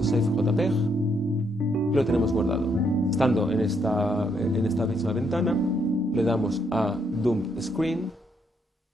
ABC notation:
X:1
M:4/4
L:1/16
Q:"Swing 16ths" 1/4=89
K:Bphr
V:1 name="Tine electric piano"
z8 z [B,D] [DF] E2 z3 | z16 | z16 |]
V:2 name="Tine electric piano"
[A,,G,B,DE]12 [D,,E,F,B,CE]4 | [G,,F,A,B,CD]8- [G,,F,A,B,CD]2 [G,,F,A,B,E]6 | [F,A,B,D]16 |]